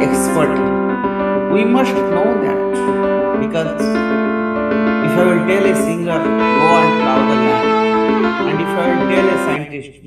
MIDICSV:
0, 0, Header, 1, 3, 480
1, 0, Start_track
1, 0, Key_signature, 0, "minor"
1, 0, Tempo, 612245
1, 699, Time_signature, 4, 2, 24, 8
1, 7497, End_track
2, 0, Start_track
2, 0, Title_t, "Viola"
2, 0, Program_c, 0, 41
2, 5016, Note_on_c, 0, 71, 108
2, 5488, Note_on_c, 0, 69, 97
2, 5500, Note_off_c, 0, 71, 0
2, 6447, Note_on_c, 0, 65, 89
2, 6459, Note_off_c, 0, 69, 0
2, 6688, Note_on_c, 0, 67, 82
2, 6700, Note_off_c, 0, 65, 0
2, 7414, Note_off_c, 0, 67, 0
2, 7497, End_track
3, 0, Start_track
3, 0, Title_t, "Grand piano"
3, 0, Program_c, 1, 0
3, 0, Control_c, 1, 64, 127
3, 0, Note_on_c, 1, 55, 69
3, 0, Note_on_c, 1, 60, 67
3, 0, Note_on_c, 1, 65, 78
3, 93, Note_off_c, 1, 60, 0
3, 97, Note_off_c, 1, 55, 0
3, 97, Note_on_c, 1, 55, 86
3, 212, Note_off_c, 1, 55, 0
3, 218, Note_off_c, 1, 65, 0
3, 218, Note_on_c, 1, 65, 78
3, 333, Note_off_c, 1, 65, 0
3, 336, Note_on_c, 1, 55, 66
3, 406, Note_off_c, 1, 55, 0
3, 457, Note_on_c, 1, 55, 69
3, 527, Note_off_c, 1, 55, 0
3, 697, Note_on_c, 1, 59, 73
3, 710, Control_c, 1, 64, 0
3, 812, Note_off_c, 1, 59, 0
3, 812, Note_on_c, 1, 55, 90
3, 841, Control_c, 1, 64, 127
3, 930, Note_off_c, 1, 55, 0
3, 936, Note_on_c, 1, 62, 87
3, 1052, Note_off_c, 1, 62, 0
3, 1060, Note_on_c, 1, 55, 66
3, 1128, Note_off_c, 1, 55, 0
3, 1176, Note_on_c, 1, 55, 73
3, 1246, Note_off_c, 1, 55, 0
3, 1417, Note_on_c, 1, 59, 62
3, 1532, Note_off_c, 1, 59, 0
3, 1535, Note_on_c, 1, 55, 85
3, 1651, Note_off_c, 1, 55, 0
3, 1658, Note_on_c, 1, 62, 83
3, 1773, Note_off_c, 1, 62, 0
3, 1777, Note_on_c, 1, 55, 65
3, 1847, Note_off_c, 1, 55, 0
3, 1896, Note_on_c, 1, 55, 62
3, 1966, Note_off_c, 1, 55, 0
3, 2139, Note_on_c, 1, 59, 67
3, 2253, Note_off_c, 1, 59, 0
3, 2256, Note_on_c, 1, 55, 88
3, 2372, Note_off_c, 1, 55, 0
3, 2376, Note_on_c, 1, 62, 88
3, 2492, Note_off_c, 1, 62, 0
3, 2499, Note_on_c, 1, 55, 65
3, 2568, Note_off_c, 1, 55, 0
3, 2619, Note_on_c, 1, 57, 72
3, 2628, Control_c, 1, 64, 0
3, 2688, Note_off_c, 1, 57, 0
3, 2748, Control_c, 1, 64, 127
3, 2858, Note_on_c, 1, 62, 61
3, 2973, Note_off_c, 1, 62, 0
3, 2977, Note_on_c, 1, 57, 76
3, 3092, Note_off_c, 1, 57, 0
3, 3096, Note_on_c, 1, 65, 85
3, 3212, Note_off_c, 1, 65, 0
3, 3219, Note_on_c, 1, 57, 68
3, 3288, Note_off_c, 1, 57, 0
3, 3338, Note_on_c, 1, 57, 64
3, 3407, Note_off_c, 1, 57, 0
3, 3574, Note_on_c, 1, 62, 69
3, 3691, Note_off_c, 1, 62, 0
3, 3694, Note_on_c, 1, 57, 89
3, 3811, Note_off_c, 1, 57, 0
3, 3815, Note_on_c, 1, 65, 86
3, 3931, Note_off_c, 1, 65, 0
3, 3936, Note_on_c, 1, 57, 59
3, 4006, Note_off_c, 1, 57, 0
3, 4057, Note_on_c, 1, 57, 72
3, 4127, Note_off_c, 1, 57, 0
3, 4300, Note_on_c, 1, 62, 66
3, 4414, Note_off_c, 1, 62, 0
3, 4424, Note_on_c, 1, 57, 82
3, 4531, Note_off_c, 1, 57, 0
3, 4543, Note_on_c, 1, 57, 73
3, 4550, Control_c, 1, 64, 0
3, 4610, Note_off_c, 1, 57, 0
3, 4701, Control_c, 1, 64, 127
3, 4782, Note_on_c, 1, 64, 62
3, 4895, Note_off_c, 1, 64, 0
3, 4898, Note_on_c, 1, 57, 79
3, 5013, Note_off_c, 1, 57, 0
3, 5019, Note_on_c, 1, 69, 84
3, 5133, Note_off_c, 1, 69, 0
3, 5138, Note_on_c, 1, 57, 69
3, 5207, Note_off_c, 1, 57, 0
3, 5260, Note_on_c, 1, 57, 65
3, 5328, Note_off_c, 1, 57, 0
3, 5498, Note_on_c, 1, 64, 69
3, 5613, Note_off_c, 1, 64, 0
3, 5617, Note_on_c, 1, 57, 94
3, 5732, Note_off_c, 1, 57, 0
3, 5741, Note_on_c, 1, 69, 87
3, 5854, Note_off_c, 1, 69, 0
3, 5861, Note_on_c, 1, 57, 65
3, 5929, Note_off_c, 1, 57, 0
3, 5981, Note_on_c, 1, 57, 70
3, 6049, Note_off_c, 1, 57, 0
3, 6221, Note_on_c, 1, 64, 66
3, 6334, Note_off_c, 1, 64, 0
3, 6339, Note_on_c, 1, 57, 88
3, 6453, Note_off_c, 1, 57, 0
3, 6456, Note_on_c, 1, 65, 94
3, 6469, Control_c, 1, 64, 0
3, 6572, Note_off_c, 1, 65, 0
3, 6580, Note_on_c, 1, 55, 70
3, 6631, Control_c, 1, 64, 127
3, 6648, Note_off_c, 1, 55, 0
3, 6699, Note_on_c, 1, 55, 65
3, 6768, Note_off_c, 1, 55, 0
3, 6938, Note_on_c, 1, 60, 73
3, 7053, Note_off_c, 1, 60, 0
3, 7059, Note_on_c, 1, 55, 91
3, 7174, Note_off_c, 1, 55, 0
3, 7183, Note_on_c, 1, 65, 91
3, 7295, Note_off_c, 1, 65, 0
3, 7302, Note_on_c, 1, 55, 69
3, 7369, Note_off_c, 1, 55, 0
3, 7420, Note_on_c, 1, 55, 74
3, 7488, Note_off_c, 1, 55, 0
3, 7497, End_track
0, 0, End_of_file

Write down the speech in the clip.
एक्सपर्ट है। We must know that because if I will tell a singer go and plough the land and if I will tell a scientist